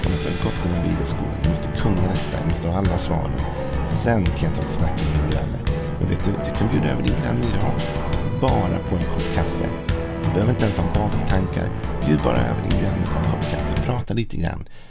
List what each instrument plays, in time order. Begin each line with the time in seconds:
0.04 fingered electric bass D2, clean electric guitar D3, string section E3 D4 A4, felt piano A4, kick, floor tom, crash
0.39 fingered electric bass A1, clean electric guitar E3
0.56 floor tom
0.74 fingered electric bass D2, clean electric guitar E3, felt piano E5
0.91 floor tom
1.09 clean electric guitar A3, mid tom
1.44 fingered electric bass D2, clean electric guitar D4, felt piano D5, kick, floor tom
1.79 clean electric guitar A3, floor tom
1.97 mid tom
2.14 clean electric guitar D3, felt piano D5, snare
2.32 floor tom
2.50 clean electric guitar A3, kick
2.85 fingered electric bass C#2, clean electric guitar C#3, string section F#3 C#4 A#4, felt piano C#5, kick, floor tom
3.20 fingered electric bass C#2, clean electric guitar F#3
3.38 floor tom
3.56 fingered electric bass C#2, clean electric guitar F#3, felt piano C5
3.73 floor tom
3.91 clean electric guitar A#3, mid tom
4.26 fingered electric bass C#2, clean electric guitar C#4, felt piano A#4, kick, floor tom
4.62 clean electric guitar A#3, floor tom
4.79 mid tom
4.96 clean electric guitar C#3, felt piano A#4, snare
5.15 floor tom
5.32 clean electric guitar A#3, kick
5.66 fingered electric bass D2, clean electric guitar D3, string section D4 B4, felt piano B4, kick, floor tom
6.02 fingered electric bass F#2, clean electric guitar F#3
6.20 floor tom
6.37 fingered electric bass D2, clean electric guitar F#3, felt piano E5
6.55 floor tom
6.72 clean electric guitar B3, mid tom
7.08 fingered electric bass D2, clean electric guitar D4, felt piano D5, kick, floor tom
7.43 clean electric guitar B3, floor tom
7.60 mid tom
7.78 clean electric guitar D3, felt piano D5, snare
7.95 floor tom
8.13 clean electric guitar B3, kick
8.47 fingered electric bass E2, clean electric guitar E3, string section G3 E4, felt piano B4, kick, floor tom
8.84 fingered electric bass B1, clean electric guitar G3
9.01 floor tom
9.18 fingered electric bass E2, clean electric guitar G3, felt piano A4, snare
9.35 floor tom
9.55 clean electric guitar B3
9.89 fingered electric bass E2, clean electric guitar E4, felt piano B4, kick, floor tom
10.24 clean electric guitar B3, floor tom, mid tom
10.42 mid tom
10.59 clean electric guitar E3, felt piano B4, snare
10.77 floor tom
10.95 fingered electric bass B1, clean electric guitar B3, kick
11.12 fingered electric bass D2, mid tom
11.30 fingered electric bass D2, clean electric guitar D3, string section E3 D4 A4, felt piano A4, kick, floor tom
11.65 fingered electric bass A1, clean electric guitar E3
11.83 floor tom
12.01 fingered electric bass D2, clean electric guitar E3, felt piano E5
12.18 floor tom
12.36 clean electric guitar A3, mid tom
12.70 fingered electric bass D2, clean electric guitar D4, felt piano D5, kick, floor tom
13.06 clean electric guitar A3, floor tom
13.24 mid tom
13.41 clean electric guitar D3, felt piano D5, snare
13.59 floor tom
13.77 clean electric guitar A3, kick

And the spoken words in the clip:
Jag måste ha gått den här bibelskolan. Jag måste kunna detta. Jag måste ha alla svaren. Sen kan jag ta ett snack med min granne. Men vet du, du kan bjuda över din granne idag. Bara på en kopp kaffe. Du behöver inte ens ha baktankar. Bjud bara över din granne på en kopp kaffe. Prata lite grann.